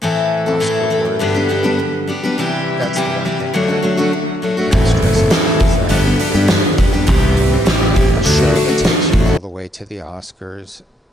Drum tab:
HH |--------|--------|oooooooo|oooooooo|
SD |--------|--------|--o---o-|--o---o-|
BD |--------|--------|o--o---o|o--o---o|